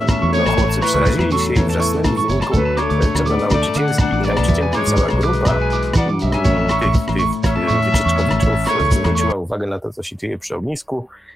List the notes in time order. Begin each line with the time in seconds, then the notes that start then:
Already playing: A2 E3 C#4 E4
0.08 A3 C#4 E5 A5, kick, cross-stick, closed hi-hat, low agogo, shekere
0.22 E2 C#6, shekere
0.32 A3 E4 C#5, closed hi-hat, shekere
0.46 A1 A5, cross-stick, closed hi-hat, low agogo, shekere
0.57 A1 A2 E4 C#5, kick, closed hi-hat, shekere
0.69 A5
0.81 E3 B4 C#6, cross-stick, closed hi-hat, low agogo, shekere
0.86 E4
0.94 C#2 C#6, closed hi-hat
1.06 A3 E4, kick, closed hi-hat, shekere
1.19 E2, cross-stick, low agogo
1.31 F#3 E4 A4 C#6, closed hi-hat, shekere
1.45 closed hi-hat
1.56 E2 E3 A4 C#5, kick, cross-stick, closed hi-hat, low agogo, shekere
1.70 A5
1.80 C#4 C#6, closed hi-hat, shekere
1.93 closed hi-hat
2.04 A2 A5, muted nylon-string guitar stroke, kick, cross-stick, closed hi-hat, low agogo, shekere
2.17 C#6, shekere
2.29 F#1 E4 C#5, closed hi-hat, shekere
2.41 A5, cross-stick, closed hi-hat, low agogo, shekere
2.52 D2 D3 A4, kick, closed hi-hat, shekere
2.56 F#3 A3 D4 A4 B4, muted nylon-string guitar stroke
2.65 A5
2.77 C#5 D6, cross-stick, closed hi-hat, low agogo
2.81 A3 F#4
2.90 D2 D6, closed hi-hat
3.02 A3, kick, closed hi-hat, shekere
3.06 A4
3.15 D2, cross-stick, low agogo
3.26 B3 F#4 D5 D6, closed hi-hat, shekere
3.39 closed hi-hat
3.50 D2 A2 A3 D5, kick, cross-stick, closed hi-hat, low agogo, shekere
3.62 A5
3.74 D3 D4 F#5 D6, closed hi-hat, shekere
3.88 closed hi-hat
3.98 A3 F#5 A5, kick, cross-stick, closed hi-hat, low agogo, shekere
4.03 D4
4.12 A1 D6, shekere
4.24 F#4 D5, closed hi-hat, shekere
4.28 B3
4.36 B1 A5, cross-stick, closed hi-hat, low agogo, shekere
4.48 E2 E3 G#3 E5, kick, closed hi-hat, shekere
4.52 E4 F#4 B4
4.61 G#5, shekere
4.73 F#4 C#5 D6, cross-stick, closed hi-hat, low agogo, shekere
4.77 G#3
4.85 G#2 D6, closed hi-hat, shekere
4.96 G#3, kick, closed hi-hat, shekere
5.01 B4
5.09 cross-stick, low agogo, shekere
5.13 B1
5.21 F#4 B4 D6, closed hi-hat, shekere
5.26 G#3
5.33 closed hi-hat, shekere
5.45 B1 B2 B4 E5, kick, cross-stick, closed hi-hat, low agogo, shekere
5.50 G#3
5.60 G#5, shekere
5.70 E4 D6, closed hi-hat, shekere
5.83 closed hi-hat, shekere
5.93 E3 F#5, kick, cross-stick, closed hi-hat, low agogo, shekere
5.98 F#3 B3 D5
6.08 D6, shekere
6.19 B1 G#3 E5, closed hi-hat, shekere
6.24 C#4
6.32 G#5, cross-stick, closed hi-hat, low agogo
6.44 A1 A2 C#5, kick, closed hi-hat, shekere
6.58 A5
6.68 E4 C#6, cross-stick, closed hi-hat, low agogo, shekere
6.82 A1 C#6, closed hi-hat
6.94 A3 C#5, kick, closed hi-hat, shekere
7.08 A1, cross-stick, low agogo
7.18 E4 C#6, closed hi-hat, shekere
7.33 closed hi-hat
7.43 A1 E3 C#4 C#5 E5, kick, cross-stick, closed hi-hat, low agogo, shekere
7.56 A5
7.67 A2 C#6, closed hi-hat, shekere
7.71 C#4
7.82 closed hi-hat
7.92 A3 A5, kick, cross-stick, closed hi-hat, low agogo, shekere
8.05 E2 C#6, shekere
8.16 C#5, closed hi-hat, shekere
8.21 E4
8.29 A1 A5, cross-stick, closed hi-hat, low agogo, shekere
8.40 A1 C#5, kick, closed hi-hat, shekere
8.44 A2 C#4 C#5 E5
8.53 A5
8.65 E4 C#5 C#6, cross-stick, closed hi-hat, low agogo, shekere
8.71 A3
8.78 C#2 C#6, closed hi-hat
8.91 A3 E4, kick, closed hi-hat, shekere
9.04 E2, cross-stick, low agogo
9.15 A3 C#6, muted nylon-string guitar stroke, closed hi-hat, shekere
9.20 C#5